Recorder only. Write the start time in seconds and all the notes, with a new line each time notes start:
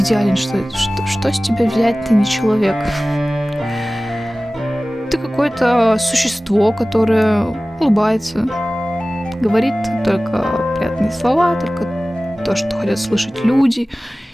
0.02 F5
0.27 E5
0.49 G5
0.74 A5
1.23 G5
1.48 F5
1.72 E5
2.19 G5
2.66 F5
2.91 E5
3.15 D5
3.62 G5
4.09 F5
4.34 E5
4.58 D5
4.83 A#4
5.06 C5
5.32 E5
5.57 E5
6.55 F5
8.52 F5
9.00 A5
9.25 G5
9.48 F5
9.98 D5
10.46 C5
10.96 E5
11.19 D5
11.43 C5
11.91 D5
12.14 E5
12.37 D5
12.86 C5
13.10 A#4
13.34 A4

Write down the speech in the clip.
идеален, что, что, что с тебя взять, ты не человек. Ты какое-то существо, которое улыбается, говорит только приятные слова, только то, что хотят слышать люди,